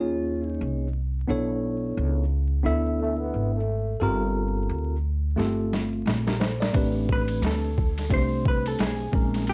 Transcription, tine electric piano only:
Already playing: A#3 C#4 D#4 G#4 C#5
1.27 B3 D4 E4 A4 C#5
2.63 B3 D4 E4 A4 E5
4.00 C4 F4 G4 A4 A#4
5.36 A3 C4 F4 G4 A4
6.27 G4 A#4
6.40 A4 C5
6.60 A#4 D5
6.73 A3 C4 D4 G4 B4
8.10 A3 C4 D4 G4 C5
9.12 G#3 C4 C#4 D#4 A#4

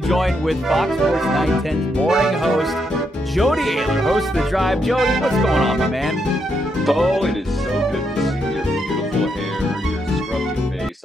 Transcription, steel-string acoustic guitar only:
0.02 E3 G3 C4 E4 A4
0.28 D3 F3 C4 D4 A4
0.50 D3 F3 C4 D4 A4
0.74 D3 F3 B3 D4 G4
0.98 D3 F3 B3 D4 G4
1.22 C3 G3 B3 E4 G4
1.46 C3 G3 B3 E4 G4
1.70 C3 G3 B3 E4 G4
1.94 C3 G3 B3 E4 G4
2.19 B2 F#3 A3 D4 F#4
2.43 B2 F#3 A3 D4 F#4
2.66 E3 B3 D4 G#4
2.90 E3 B3 D4 G#4
3.14 C#3 E3 A3 C#4 G#4
3.38 C#3 E3 A3 C#4 G#4
3.62 C#3 E3 A3 C#4 G#4
3.86 C#3 E3 A3 C#4 G#4
4.10 B2 F3 A3 D4 A4
4.34 B2 F3 A3 D4 A4
4.59 E3 B3 D4 G#4
4.82 E3 B3 D4 G#4
5.06 E3 G3 C4 E4 A4
5.31 E3 G3 C4 E4 A4
5.54 E3 G3 C4 E4 A4
5.78 E3 G3 C4 E4 A4
6.02 D#3 F#3 C4 D#4 G#4
6.25 D#3 F#3 C4 D#4 G#4
6.49 D#3 F#3 C4 D#4 G#4
6.74 D#3 F#3 C4 D#4 G#4
6.98 C#3 G#3 B3 E4 G#4
7.21 C#3 G#3 B3 E4 G#4
7.45 C#3 G#3 B3 E4 G#4
7.68 C#3 G#3 B3 E4 G#4
7.92 E3 G#3 C#4 G#4 A#4
8.16 E3 G#3 C#4 G#4 A#4
8.40 D#3 A#3 C#4 G4 A#4
8.65 D#3 A#3 C#4 G4 A#4
8.87 D#3 F#3 B3 D#4 G#4
9.12 D#3 F#3 B3 D#4 G#4
9.36 D#3 F#3 B3 D#4 G#4
9.60 D#3 F#3 B3 D#4 G#4
9.83 D#3 F#3 C#4 D#4 A4
10.07 D#3 F#3 C#4 D#4 A4
10.32 D3 A3 C4 F#4 A4
10.56 D3 A3 C4 F#4 A4
10.79 C#3 G#3 B3 E4 G#4

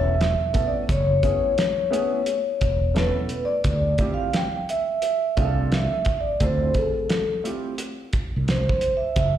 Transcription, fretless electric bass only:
Already playing: E1
0.89 F#1
2.62 E1
3.65 D2
5.37 C2
6.41 D2
8.36 C2
9.17 F#1

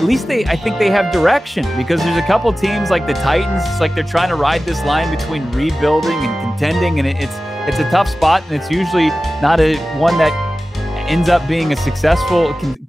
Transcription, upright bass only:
Already playing: A2
0.11 D3
0.62 A#2
0.96 muted upright bass stroke
1.12 D#2
1.63 F2
2.13 A#1
2.64 D2
3.15 C2
3.65 G1
4.17 B1
4.68 C2
5.19 D2
5.52 muted upright bass stroke
5.69 D#2
6.19 G2
6.71 F2
7.21 G#2
7.71 A#2
8.06 muted upright bass stroke
8.22 F2
8.73 D#2
9.24 D2
9.74 A#1
10.24 G1
10.75 G#1
11.26 A#1
11.60 muted upright bass stroke
11.77 F#1
12.28 G#1

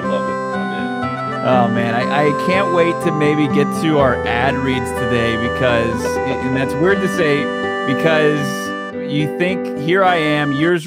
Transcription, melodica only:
0.04 C5
0.53 F#5
1.02 E5
1.16 E5 F#5
1.32 D5 E5
1.51 D5
2.01 C5
3.02 G4
3.43 A4
3.50 G4
3.92 B4
3.99 A4
4.49 B4
4.97 D5
5.67 C5
5.91 B4
5.99 A4
6.04 B4
6.83 E5
6.90 D5
10.07 D5
10.61 D5

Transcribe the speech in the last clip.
love it. I'm in. Oh man, I, I can't wait to maybe get to our ad reads today because and that's weird to say because you think here I am years